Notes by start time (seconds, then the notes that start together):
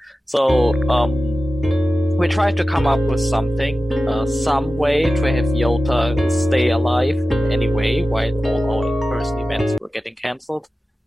0.48 C#2 C#3 D#4 F4 C5 C#5
1.63 F2 D#4 F4 A4 C5
1.71 C#5
2.77 A#1 A#2 C#4 G#4 A#4 B4
2.84 C5
3.90 C4 G#4 A#4 C5
3.97 C#4
5.04 C#2 C#3 D#4 E4 C5 C#5
5.11 F4
6.17 F2 D#4 F4 A4 C#5
7.30 A#1 A#2 C#4 G#4 A#4 C5
8.44 C#4 G#4 A#4 D#5
8.82 C#6
9.02 A#5
9.20 F5
9.59 G#2 D#4 F#4 G#4 C#5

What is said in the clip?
So, um, we tried to come up with something, uh, some way to have Yota stay alive in any way while all our in-person events were getting cancelled.